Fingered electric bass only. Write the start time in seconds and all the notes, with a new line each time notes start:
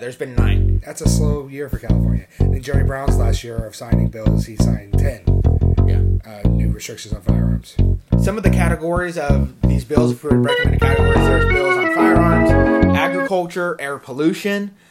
0.38 F#1
1.06 A#1
1.73 muted fingered electric bass stroke
1.90 A#1
2.40 F#1
2.74 F1
3.08 F#1
3.58 muted fingered electric bass stroke
3.92 A#1
4.26 A1
4.60 A#1
4.93 F#1
5.27 F#1
5.44 E1
5.61 F1
5.78 F#1
6.45 A#1
7.12 muted fingered electric bass stroke
7.29 A#1
7.79 F#1
8.12 A#1
8.46 B1
8.96 muted fingered electric bass stroke
9.30 C#2
9.63 B1
9.97 B2
10.31 B2
10.65 D#1
10.82 E1
10.98 F1
11.15 F#1
12.16 A#1
12.49 F#1
12.82 F#2